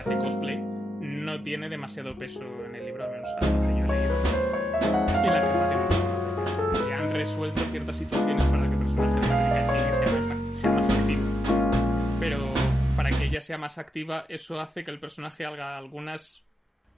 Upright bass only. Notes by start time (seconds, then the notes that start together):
3.41 C#2
4.23 D#2
5.07 F2
5.90 F#2
6.72 G#2
7.55 D#2
8.11 muted upright bass stroke
8.38 C#2
9.23 B1
10.06 F#1
10.89 G#1
11.72 A#1
12.56 C2